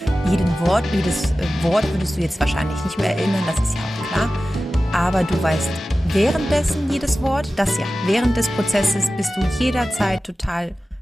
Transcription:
0.06 fingered electric bass G1, grand piano D3 G3 B3 D4, saxophone section D4 G4 B4, kick, ride
0.11 grand piano F#5
0.27 grand piano E5, muted overdriven electric guitar stroke
0.47 grand piano B4 G5, snare, ride
0.65 fingered electric bass D2, muted overdriven electric guitar stroke, snare, ride
0.84 overdriven electric guitar G2 G3 B3 D4
1.03 overdriven electric guitar G2 G3 B3 D4, grand piano D3 G3 B3 C#4, ride
1.24 fingered electric bass D2, muted overdriven electric guitar stroke, kick, ride
1.43 overdriven electric guitar G2 G3 B3 D4
1.63 snare, ride
1.72 overdriven electric guitar G2 G3 B3 D4
1.82 fingered electric bass D2, snare, ride
2.01 muted overdriven electric guitar stroke
2.21 ride
2.40 fingered electric bass D2, grand piano D3 F#3 A3 D4, saxophone section D4 F#4 A4, kick, snare, ride
2.60 muted overdriven electric guitar stroke
2.79 ride
2.99 fingered electric bass A2, muted overdriven electric guitar stroke, snare, ride
3.03 grand piano F5
3.18 overdriven electric guitar D3 F#3 A3 D4
3.23 grand piano A5
3.36 overdriven electric guitar D3 F#3 A3 D4, ride
3.42 grand piano C6
3.56 fingered electric bass A2, muted overdriven electric guitar stroke, kick, snare, ride
3.76 overdriven electric guitar D3 F#3 A3 D4
3.95 saxophone section D4 F#4 A4, snare, ride
4.01 grand piano C6
4.05 overdriven electric guitar D3 F#3 A3 D4
4.15 fingered electric bass G1, grand piano D6, snare, ride
4.35 muted overdriven electric guitar stroke
4.54 grand piano C#3 E3 A3 B3, ride
4.73 fingered electric bass A1, saxophone section C#4 E4 A4, kick, snare, ride
4.93 muted overdriven electric guitar stroke
5.13 snare, ride
5.32 fingered electric bass E2, grand piano C#3 E3 A3 C#4, muted overdriven electric guitar stroke, snare, ride
5.52 overdriven electric guitar A2 E3 A3 C#4
5.71 overdriven electric guitar A2 E3 A3 C#4, ride
5.90 fingered electric bass E2, muted overdriven electric guitar stroke, kick, snare, ride
6.10 overdriven electric guitar A2 E3 A3 C#4
6.28 grand piano C#3 E3 A3 B3, snare, ride
6.39 overdriven electric guitar A2 E3 A3 C#4
6.49 fingered electric bass E2, snare
6.69 muted overdriven electric guitar stroke, snare
6.90 snare
7.07 fingered electric bass D2, grand piano F#3 A3 D4 F#4 A4, kick, closed hi-hat
7.26 muted overdriven electric guitar stroke
7.47 snare, closed hi-hat
7.66 fingered electric bass A2, electric slide guitar B4, muted overdriven electric guitar stroke, snare, closed hi-hat
7.85 overdriven electric guitar D3 F#3 A3 D4
8.05 overdriven electric guitar D3 F#3 A3 D4, electric slide guitar A4, closed hi-hat
8.24 fingered electric bass A2, grand piano F#3 A3 D4 F#4 A4, muted overdriven electric guitar stroke, kick, closed hi-hat
8.44 overdriven electric guitar D3 F#3 A3 D4
8.63 closed hi-hat
8.73 overdriven electric guitar D3 F#3 A3 D4
8.82 fingered electric bass A2, snare, closed hi-hat
8.90 electric slide guitar G4
9.03 muted overdriven electric guitar stroke
9.21 electric slide guitar F#5, closed hi-hat
9.41 fingered electric bass D2, grand piano F#3 A3 D4 F#4 A4, electric slide guitar D5, kick, snare, closed hi-hat
9.61 muted overdriven electric guitar stroke
9.80 electric slide guitar E5, closed hi-hat
9.96 fingered electric bass A2, electric slide guitar F5
10.00 electric slide guitar F#5, muted overdriven electric guitar stroke, snare, closed hi-hat

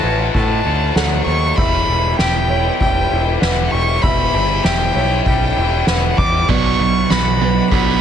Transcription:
Already playing: clean electric guitar D3 A3 F#4, string section A4 F#5, violin A5
0.03 picked electric bass A1, clean electric guitar C#4, felt piano B4, ride
0.34 picked electric bass A2, clean electric guitar A3, violin A5, kick, ride
0.65 picked electric bass D2, clean electric guitar C#4, ride
0.95 picked electric bass D2, clean electric guitar F#3, felt piano A4, violin F#5, snare, ride
1.25 picked electric bass D#2, clean electric guitar A3, violin C#6, ride
1.56 picked electric bass E1, clean electric guitar E2, string section E4 G4 B4, felt piano E5, violin B5, kick, crash
1.87 picked electric bass E1, clean electric guitar G3, ride
2.19 picked electric bass E1, clean electric guitar G4, violin G5, snare, ride
2.50 clean electric guitar E4, felt piano C#5, ride
2.80 picked electric bass E1, clean electric guitar G3, violin G5, kick, ride
3.11 picked electric bass E1, clean electric guitar E4, ride
3.41 picked electric bass E1, clean electric guitar E3, felt piano B4, violin F#5, snare, ride
3.71 picked electric bass E1, clean electric guitar G3, violin C#6, ride
4.02 picked electric bass E1, clean electric guitar E2, string section C#4, felt piano E5, violin B5, kick, ride
4.34 picked electric bass G1, clean electric guitar G3, ride
4.64 picked electric bass E1, clean electric guitar G4, violin G5, snare, ride
4.94 picked electric bass B1, clean electric guitar E4, felt piano C#5, ride
5.25 picked electric bass B1, clean electric guitar G3, violin G5, kick, ride
5.56 picked electric bass E1, clean electric guitar E4, ride
5.86 picked electric bass E1, clean electric guitar E3, felt piano B4, violin F#5, snare, ride
6.17 picked electric bass E2, clean electric guitar G3, violin D6, kick, ride
6.48 picked electric bass B1, clean electric guitar B2, distorted electric guitar B2 F#3 B3, string section D4 B4 F#5, felt piano D5, violin C#6, kick, crash
6.79 picked electric bass B1, distorted electric guitar B2 F#3, clean electric guitar B3, ride
7.10 picked electric bass B1, distorted electric guitar B2 F#3, clean electric guitar F#4, violin B5, snare, ride
7.40 distorted electric guitar B2 F#3, clean electric guitar D4, felt piano B4, ride
7.71 picked electric bass B1, distorted electric guitar B2 F#3 B3, clean electric guitar B3, violin B5, kick, ride

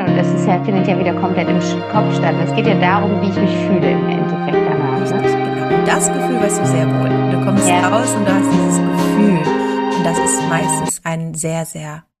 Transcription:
0.05 nylon-string guitar C#3 F3 A#3 D#4, string section D#4 A#4 C#5 F5
0.76 nylon-string guitar F3 A#3 D#4
1.00 nylon-string guitar G#2
1.47 nylon-string guitar F3 A#3 D#4
1.94 nylon-string guitar C#3 F3 A#3 D#4
2.64 nylon-string guitar F3 A#3 D#4
2.88 nylon-string guitar G#2
3.36 nylon-string guitar F3 A#3 D#4
3.82 nylon-string guitar F3 G#3 D#4 G4, string section F4 D#5 G5
4.53 nylon-string guitar G#3 D#4 G4
4.76 nylon-string guitar C3
5.24 nylon-string guitar G#3 D#4 G4
5.70 nylon-string guitar F3 G#3 D#4 G4
6.40 nylon-string guitar G#3 D#4 G4
6.63 nylon-string guitar C3
7.10 nylon-string guitar G#3 D#4 G4
7.56 nylon-string guitar A#2 G#3 C#4 D#4, string section C5 C#5 A#5, shaker
7.81 shaker
8.04 shaker
8.27 nylon-string guitar G#3 C#4 D#4, shaker
8.51 nylon-string guitar F3, shaker
8.74 shaker
8.98 nylon-string guitar G#3 C#4 D#4, shaker
9.21 shaker
9.43 string section G#3 G5, nylon-string guitar G#3 C4 G4 A#4, shaker
9.68 shaker
9.91 shaker
10.15 nylon-string guitar C4 G4 A#4, shaker
10.39 nylon-string guitar D#3, shaker
10.62 shaker
10.86 shaker

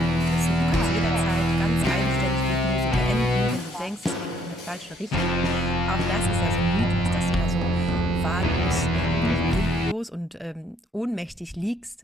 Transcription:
Already playing: picked electric bass E1, distorted electric guitar E2 E3
0.20 open hi-hat
0.71 picked electric bass E1, distorted electric guitar E2 E3, kick, crash
1.29 open hi-hat
1.81 picked electric bass C2, distorted electric guitar C3 C4, open hi-hat
1.87 snare
2.40 open hi-hat
2.91 picked electric bass B1, distorted electric guitar B2 B3, kick, open hi-hat
3.48 snare, open hi-hat
4.03 snare, open hi-hat
4.58 open hi-hat
5.12 picked electric bass F1, distorted electric guitar F2 F3
5.17 snare
5.44 snare
5.99 snare
6.24 high tom
6.79 high tom
7.06 mid tom
7.34 kick
7.61 mid tom
7.89 mid tom
8.42 picked electric bass E1, distorted electric guitar E2 E3, mid tom
8.71 floor tom
8.98 floor tom
9.26 floor tom
9.52 picked electric bass E1, distorted electric guitar E2 E3, kick, open hi-hat

